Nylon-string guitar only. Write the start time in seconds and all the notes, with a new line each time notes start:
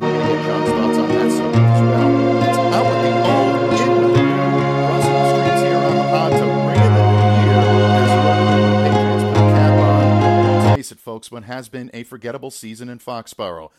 Already playing: D#3 A#3 D#4 F#4
0.23 D#4
0.66 A#3
1.09 F#4
1.53 A#2
1.98 C#4
2.41 F4
2.85 C4
3.28 C#4
3.71 F4
4.15 C#3
4.58 G#3
5.02 G#4
5.45 F4
5.89 G#3
6.32 G#4
6.75 G#2
7.18 G#3
7.62 G#4
8.05 C4
8.49 G#3
8.92 G#4
9.35 G#2 G#4
9.56 C4
9.78 G#3
10.00 C4
10.21 G#4
10.43 C4
10.64 G#2 G#4